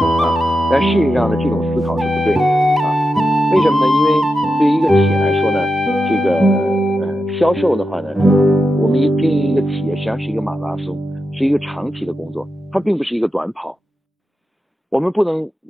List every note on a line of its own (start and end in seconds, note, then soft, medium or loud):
0.00 2.35 E2 soft
0.00 1.17 E3 soft
0.00 0.79 G3 soft
0.00 2.35 E4 soft
0.00 0.20 B5 medium
0.19 0.25 D6 soft
0.24 0.37 B5 medium
0.36 0.42 A5 soft
0.41 0.89 B5 medium
0.79 2.43 G3 soft
1.17 2.35 E3 soft
1.95 2.43 B3 soft
1.95 2.02 A5 medium
2.01 2.37 G5 medium
2.35 5.85 D3 medium
2.35 4.88 F#4 soft
2.35 2.41 A5 medium
2.40 2.78 F#5 medium
2.77 3.15 A5 medium
2.77 2.81 B5 medium
3.15 3.56 A3 soft
3.15 3.21 B5 medium
3.20 3.58 A5 medium
3.56 4.97 A3 soft
3.56 3.63 C6 medium
3.62 3.73 B5 medium
3.72 4.24 C6 medium
4.23 4.34 A5 medium
4.35 4.46 B5 soft
4.43 4.97 C4 soft
4.43 4.80 A5 medium
4.80 4.90 A5 soft
4.88 8.14 G2 soft
4.88 8.29 G4 soft
4.88 6.96 G5 medium
5.86 8.24 B3 soft
6.40 8.21 G3 soft
7.56 8.27 D4 soft
8.15 12.75 G2 soft
8.19 12.79 D3 soft
8.19 12.81 G3 soft
8.24 12.84 B3 soft
8.24 12.86 D4 soft
8.29 12.89 G4 soft